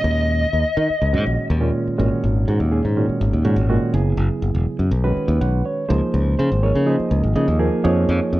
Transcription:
Already playing: A#2 D#3 G#3 C#4 F#4 D#5
0.04 D#2
0.53 D#2
0.77 D#3
0.90 muted fingered electric bass stroke
1.02 C#2
1.13 G#2 A#2 D#3 G#3 C#4 F#4
1.26 A#1
1.50 D#2
1.60 A#2 D#3 G#3 C#4 F4
1.87 muted fingered electric bass stroke
1.98 G#1 A#2 D#3 G#3 C#4 F#4
2.24 G#1
2.48 G#2 F#4
2.60 D#2
2.71 A#2 D#3 G#3 C#4 D#4 G#4
2.85 G#2
2.97 A#2 D#3 G#3 C#4 F#4
3.09 muted fingered electric bass stroke
3.21 G#1
3.33 D#2
3.45 G#2 A#2 D#3 G#3 C#4 F#4
3.56 G#1
3.70 A#2 D#3 G#3 C#4 F#4
3.94 F#1 C#3 F#3 B3 E4 G#4
4.17 F#1
4.42 F#1
4.55 E1
4.79 F#2
4.91 B1
5.04 D#3 G#3 C#4 F#4 B4
5.17 muted fingered electric bass stroke
5.28 D#2
5.41 B1 F#5
5.66 C#5
5.89 C#2 F3 A#3 D#4 G#4 C5
6.14 C#2
6.39 C#3 C5
6.52 G#1
6.62 F3 A#3 D#4 G#4 A#4 C#5
6.75 C#3
6.86 F3 A#3 D#4 G#4 C5 D#5
7.00 muted fingered electric bass stroke
7.11 C#2
7.23 G#1
7.35 C#3 F3 A#3 D#4 G#4 D#5
7.48 D#2
7.59 F3 A#3 D#4 G#4 A#4
7.84 F2 F3 A#3 D#4 G#4 C#5
8.09 F2
8.33 F2

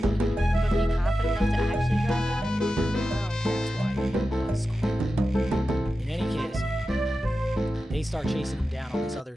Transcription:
0.03 G#1 B3 E4 G#4, high conga, low conga, low timbale, short guiro
0.20 B3 E4 G#4, low timbale, short guiro
0.37 E1 G#5, cowbell, high conga, long guiro
0.54 E5, high conga
0.71 B3 E4 G#4, high conga, short guiro
0.88 E5, short guiro
1.05 G#1 E5, cowbell, high conga, long guiro
1.23 B3 E4 B4
1.39 G#1 B3 E4 B4 G#5, high conga, short guiro
1.57 B3 E4 G#4, short guiro
1.74 E1 G#5, cowbell, high conga, long guiro
1.92 high conga
2.09 B3 E4 B4, high conga, short guiro
2.25 short guiro
2.42 G#1 B4, cowbell, high conga, long guiro
2.60 B3 E4 G#4 B4
2.77 G#1 B3 E4 G#4, high conga, low conga, low timbale, short guiro
2.94 B3 E4 B4 C5, short guiro
3.11 A1, cowbell, high conga, long guiro
3.29 C5
3.45 C4 E4 A4, high conga, short guiro
3.63 short guiro
3.80 C2, cowbell, high conga, long guiro
3.97 C4 E4 A4, high conga
4.13 C2 C4 E4 B4, high conga, low timbale, short guiro
4.31 C4 E4 A4, short guiro
4.49 A1, cowbell, high conga, long guiro
4.82 C4 E4 A4, high conga, short guiro
5.00 low conga, high timbale, short guiro
5.17 C2, cowbell, high conga, high timbale, long guiro
5.34 C4 E4 A4 C5, high conga
5.51 C2 C4 E4 A4 A5, low conga, low timbale, short guiro
5.68 C4 E4 A4, low conga, low timbale, short guiro
5.86 A1, high conga, long guiro
6.19 C4 E4 A4, high conga, short guiro
6.37 C5, short guiro
6.54 A1 E5, high conga, low conga, long guiro
6.88 C2 C4 E4 C5 D5, high conga, short guiro
7.05 short guiro
7.23 A1 C5, high conga, long guiro
7.56 C4 E4 A4, high conga, short guiro
7.74 short guiro
7.90 A1, high conga, low conga, long guiro
8.24 C2 C4 E4 A4, high conga, low conga, short guiro
8.43 short guiro
8.59 D2, high conga, long guiro
8.93 D4 F4 A4, high conga, short guiro
9.12 short guiro

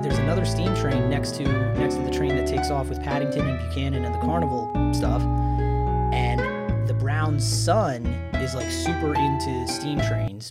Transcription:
Already playing: G#3 E5
0.10 A1 A2 E3 A3 E4 G4 C#5
0.64 E4 A4
0.91 B2 C#5
1.45 A1 C#3 D5
1.74 D2 D3 F#3 C4 D4 F#4
2.04 C#5
2.29 D4 E5
2.56 F#3 F#5
3.11 C4 D5
3.39 E2 E3 E5
3.94 G#4
4.22 B3
4.75 B1 D4
5.03 B1 B2 G#4
5.58 G#4
5.86 F#3
6.38 G#3 C#5
6.69 A1 A2
7.22 E4
7.52 E3
8.04 E2 C#4
8.33 E2 A2 C#4 E5
8.60 E4
8.86 G4 G5
9.15 E3 E4 A5
9.69 C#4 G5
9.97 A1 A2 E5

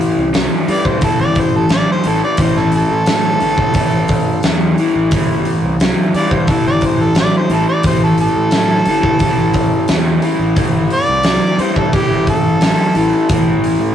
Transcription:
Already playing: A2 E3
0.01 open hi-hat
0.17 C2
0.34 A2 F#3, snare, open hi-hat
0.68 G2 A2 E3 D5, open hi-hat
0.85 C5, kick
1.01 A2 E3 A4, kick, open hi-hat
1.20 G1 D5
1.35 kick, open hi-hat
1.39 C5
1.54 A1 A4
1.69 A2 F#3 D5, snare, open hi-hat
1.92 C5
2.04 A1 A2 E3, open hi-hat
2.08 A4
2.24 D5
2.37 A1 A2 E3 C5, kick, open hi-hat
2.56 A4, snare
2.72 A4, open hi-hat
2.91 A2
3.06 A2 F#3, snare, open hi-hat
3.40 G1 A2 E3, open hi-hat
3.58 kick
3.74 A2 E3, kick, open hi-hat
3.94 A1
4.08 kick, open hi-hat
4.43 E2 A2 F#3, snare, open hi-hat
4.78 A2 E3, open hi-hat
4.96 A1
5.11 G1 A2 E3, kick, open hi-hat
5.45 open hi-hat
5.63 C2
5.80 A2 F#3, snare, open hi-hat
6.14 G2 A2 D5, open hi-hat
6.18 E3
6.31 C5, kick
6.47 A2 E3 A4, kick, open hi-hat
6.64 G1 D5
6.81 C5, kick, open hi-hat
6.98 A1
7.02 A4
7.15 A2 F#3, snare, open hi-hat
7.19 D5
7.37 C5
7.50 A1 A2 E3 A4, open hi-hat
7.69 D5
7.83 A1 A2 E3 C5, kick, open hi-hat
8.04 A4
8.18 A4, open hi-hat
8.36 A2
8.51 A2, snare, open hi-hat
8.55 F#3
8.86 G1 A2 E3, open hi-hat
9.03 kick
9.19 A2 E3, kick, open hi-hat
9.37 A1
9.54 kick, open hi-hat
9.88 E2 A2 F#3, snare, open hi-hat
10.22 A2 E3, open hi-hat
10.39 A1
10.56 G1 A2 E3, kick, open hi-hat
10.90 D5, open hi-hat
11.08 C2
11.23 A2 F#3, snare, open hi-hat
11.58 G2 A2 E3 C5, open hi-hat
11.76 A4, kick
11.93 A2 E3 G4, kick, open hi-hat
12.11 G1
12.27 A4, kick, open hi-hat
12.45 A1
12.61 A2 F#3, snare, open hi-hat
12.95 A1 A2 E3, open hi-hat
13.29 A1 A2 E3, kick, open hi-hat
13.64 open hi-hat
13.80 A2

